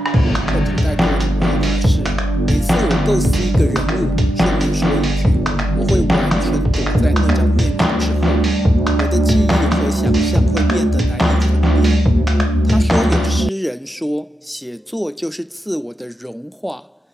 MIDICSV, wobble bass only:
0, 0, Header, 1, 2, 480
1, 0, Start_track
1, 0, Tempo, 425532
1, 159, Time_signature, 4, 2, 24, 8
1, 15214, End_track
2, 0, Start_track
2, 0, Title_t, "Wobble bass"
2, 0, Program_c, 0, 39
2, 157, Note_on_c, 0, 31, 94
2, 863, Note_off_c, 0, 31, 0
2, 1116, Note_on_c, 0, 31, 99
2, 2062, Note_off_c, 0, 31, 0
2, 2078, Note_on_c, 0, 31, 94
2, 3023, Note_off_c, 0, 31, 0
2, 3037, Note_on_c, 0, 31, 95
2, 3983, Note_off_c, 0, 31, 0
2, 3998, Note_on_c, 0, 31, 93
2, 4703, Note_off_c, 0, 31, 0
2, 4959, Note_on_c, 0, 31, 100
2, 5904, Note_off_c, 0, 31, 0
2, 5918, Note_on_c, 0, 31, 97
2, 6863, Note_off_c, 0, 31, 0
2, 6878, Note_on_c, 0, 31, 96
2, 7823, Note_off_c, 0, 31, 0
2, 7837, Note_on_c, 0, 38, 94
2, 8543, Note_off_c, 0, 38, 0
2, 8797, Note_on_c, 0, 38, 98
2, 9743, Note_off_c, 0, 38, 0
2, 9758, Note_on_c, 0, 38, 95
2, 10703, Note_off_c, 0, 38, 0
2, 10718, Note_on_c, 0, 38, 97
2, 11663, Note_off_c, 0, 38, 0
2, 11678, Note_on_c, 0, 38, 93
2, 12383, Note_off_c, 0, 38, 0
2, 12638, Note_on_c, 0, 38, 94
2, 13583, Note_off_c, 0, 38, 0
2, 13598, Note_on_c, 0, 38, 96
2, 14543, Note_off_c, 0, 38, 0
2, 14559, Note_on_c, 0, 38, 99
2, 15214, Note_off_c, 0, 38, 0
2, 15214, End_track
0, 0, End_of_file